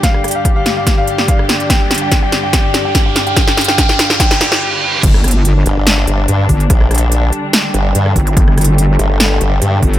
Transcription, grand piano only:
\new Staff \with { instrumentName = "Grand piano" } { \time 4/4 \key c \dorian \tempo 4 = 144 f''8 r16 f''16 r16 f''16 r16 f''16 r16 f''8 r16 f''16 r8. | g''8 r16 g''16 r16 g''16 r16 g''16 g''8 r16 g''16 r16 g''16 r16 g''16 | g''8 r16 g''16 g''8 r16 g''16 g''8 g''8 r4 | r1 |
r1 | r1 | }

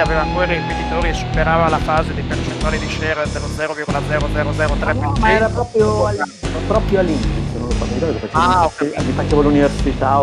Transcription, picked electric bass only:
\new Staff \with { instrumentName = "Picked electric bass" } { \clef bass \time 4/4 \key cis \minor \tempo 4 = 94 b,,4 b,,4 dis,,4 dis,,4 | cis,,16 cis,,8 r16 cis,,8 r8 fis,,8 gis,,8. cis,,16 cis,,8 | cis,,16 cis,,8 r16 cis,,8 r8 fis,,8 gis,,8. cis,,16 cis,,8 | cis,,16 cis,,8 r16 cis,,8 r8 fis,,8 gis,,8. cis,,16 cis,,8 | }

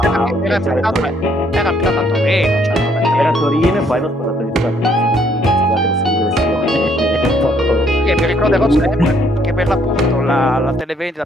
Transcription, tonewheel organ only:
\new Staff \with { instrumentName = "Tonewheel organ" } { \time 12/8 \key ges \major \tempo 4. = 67 <bes des' fes' aes'>1. | <bes des' fes' aes'>1. | <ces' ees' f' aes'>1. | }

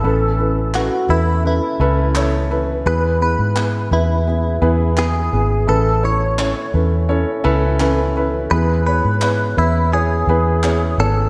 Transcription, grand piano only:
<<
  \new Staff \with { instrumentName = "Grand piano" } { \time 4/4 \key e \major \tempo 4 = 85 <cis' e' a' b'>8 <cis' e' a' b'>8 <cis' e' a' b'>8 <cis' e' a' b'>8 <cis' e' a' b'>8 <cis' e' a' b'>8 <cis' e' a' cis''>8 <cis' e' a' b'>8 | <b e' gis' b'>8 <b e' gis' b'>8 <b e' gis' b'>8 <b e' gis' b'>8 <b e' gis' b'>8 <b e' gis' b'>8 <b e' gis' b'>8 <b e' gis' b'>8 | <cis' e' a' b'>8 <cis' e' a' cis''>8 <cis' e' a' cis''>8 <cis' e' a' b'>8 <cis' e' a' cis''>8 <cis' e' a' b'>8 <cis' e' a' b'>8 <cis' e' a' b'>8 | <b e' gis' b'>8 <b e' gis' cis''>8 <b e' gis' cis''>8 <b e' gis' b'>8 <b e' gis' cis''>8 <b e' gis' b'>8 <b e' gis' cis''>8 <b e' cis'' gis''>8 | }
  \new Staff \with { instrumentName = "Grand piano" } { \clef bass \time 4/4 \key e \major a,4. r2 r8 | e4. r2 r8 | a,4. r2 r8 | e4. r2 r8 | }
>>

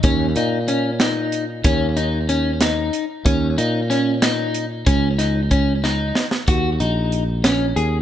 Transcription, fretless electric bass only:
\new Staff \with { instrumentName = "Fretless electric bass" } { \clef bass \time 5/8 \key des \major \tempo 4 = 93 ees,8 bes,2 | ees,2 r8 | ees,8 bes,2 | des,2 r8 |
ees,8 bes,,4. ees,8 | }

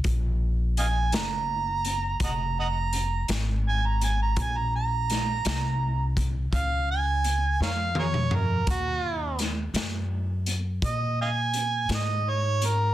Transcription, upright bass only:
\new Staff \with { instrumentName = "Upright bass" } { \clef bass \time 12/8 \key bes \minor \tempo 4. = 56 bes,,4. ges,,4. f,,4. aes,,4. | bes,,4. c,4. des,4. f,4. | ees,4. ges,4. bes,4. aes,4. | }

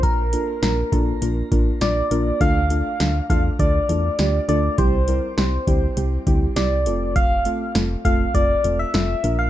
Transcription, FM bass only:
\new Staff \with { instrumentName = "FM bass" } { \clef bass \time 4/4 \key f \major \tempo 4 = 101 bes,,4 bes,,8 bes,,8 bes,,8 a,,8 bes,,8 bes,,8 | d,4 d,8 e,8 d,8 e,8 d,8 d,8 | c,4 c,8 d,8 c,8 d,8 c,8 f,,8~ | f,,4 f,,8 f,,8 f,,8 e,,8 f,,8 bes,,8 | }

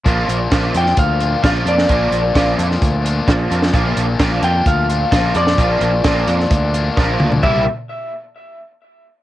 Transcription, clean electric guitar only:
\new Staff \with { instrumentName = "Clean electric guitar" } { \time 4/4 \key bes \lydian \tempo 4 = 130 r4. g''8 f''4 f''8 d''8~ | d''4. r2 r8 | r4. g''8 f''4. d''8~ | d''2.~ d''8 r8 |
e''8 r2. r8 | }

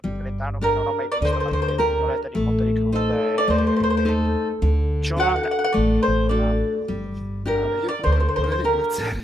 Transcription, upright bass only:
\new Staff \with { instrumentName = "Upright bass" } { \clef bass \time 4/4 \key g \minor \tempo 4 = 105 g,,2 d,8 d,4. | a,,2 ees,8 ees,4. | d,2 a,,8 a,,4. | g,,2 d,8 d,4 a,,16 g,,16 | }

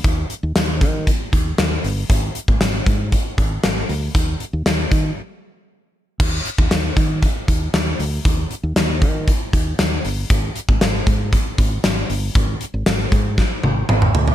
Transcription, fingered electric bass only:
\new Staff \with { instrumentName = "Fingered electric bass" } { \clef bass \time 4/4 \key ees \major \tempo 4 = 117 ees,8 r16 ees,16 ees,8 ees8. r16 ees,8 ees,8 g,,8 | aes,,8 r16 aes,,16 aes,,8 aes,8. r16 aes,,8 aes,,8 d,8 | ees,8 r16 ees,16 ees,8 ees8 r2 | ees,8 r16 ees,16 ees,8 ees8. r16 ees,8 ees,8 d,8 |
ees,8 r16 ees,16 ees,8 ees8. r16 ees,8 ees,8 g,,8 | aes,,8 r16 aes,,16 aes,,8 aes,8. r16 aes,,8 aes,,8 g,,8 | aes,,8 r16 aes,,16 aes,,8 aes,8. r16 aes,,8 aes,,8 d,8 | }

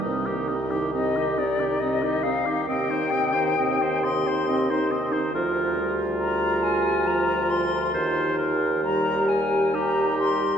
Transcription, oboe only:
\new Staff \with { instrumentName = "Oboe" } { \time 3/4 \key c \minor \tempo 4 = 68 ees'16 g'16 ees'16 g'16 ees'16 g'16 ees'16 g'16 ees'16 g'16 ees'16 g'16 | ees''16 c''16 ees''16 c''16 ees''16 c''16 ees''16 c''16 ees''16 c''16 ees''16 c''16 | bes'4 bes'2 | c''8 bes'8 bes'4 g'4 | }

